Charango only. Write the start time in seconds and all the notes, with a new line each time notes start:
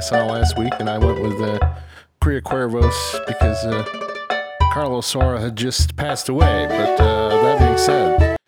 Already playing: E5
0.13 D5 F#5
0.20 F#5
0.29 F#5
0.35 F#5
0.43 F#5
0.50 F#5
0.56 F#5
0.65 F#5
0.72 F#5
0.80 F#5
0.87 F#5
1.01 G4 B4
1.09 B4
1.16 B4
1.24 B4
1.30 B4
1.39 B4
1.47 B4
1.55 B4
2.82 B4 D5
3.13 C#5 E5
3.27 D5 F#5
3.42 C#5 E5
3.72 B4 D5
3.79 D5
3.86 D5
3.94 D5
4.01 D5
4.08 D5
4.15 D5
4.31 D5 F#5
4.60 G5 B5
6.40 A4 D5 F#5
6.69 A4 D5 F#5
6.84 D5 F#5
6.98 A4 D5 F#5
7.29 A4 D5 F#5
7.45 D5 F#5
7.60 A4 D5 F#5
7.89 A4 D5 F#5
8.04 D5 F#5
8.20 E4 A4 E5 A5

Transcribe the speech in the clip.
saw last week, and I went with uh, Cria Cuervos because uh, Carlos Saura had just passed away. But uh, that being said,